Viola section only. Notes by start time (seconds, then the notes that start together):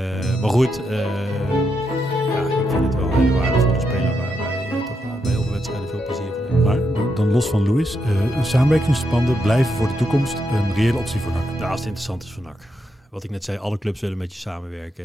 0.64 E3 E4
1.06 E3 E4
1.89 E3 E4
2.31 E3 E4
2.72 E3 E4
3.13 E3 E4
3.54 F#3 D#4
4.39 G#3
4.71 C#4
5.04 B3
5.67 G#3
6.10 G#3
6.97 F#3
7.44 F#3
7.92 E3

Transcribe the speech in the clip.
maar goed, uh, ja, ja, ik vind het wel een hele waardevolle speler waar wij uh, toch al bij heel veel wedstrijden veel plezier van hebben. Maar dan, dan los van Louis, ja. samenwerkingsverbanden blijven voor de toekomst een reële optie voor NAC? Nou, als het interessant is voor NAC. Wat ik net zei, alle clubs willen met je samenwerken.